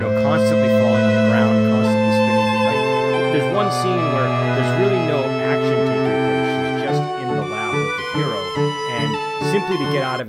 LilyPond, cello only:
\new Staff \with { instrumentName = "Cello" } { \clef bass \time 4/4 \key a \dorian \tempo 4 = 71 a,2. c4 | b,2 c2 | d8 d8 d8 d8 d8 d8 d8 d8 | }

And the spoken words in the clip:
know constantly falling on the ground constantly spinning through like it, there's one scene where there's really no action taking place she's just in the lap of the hero and simply to get out of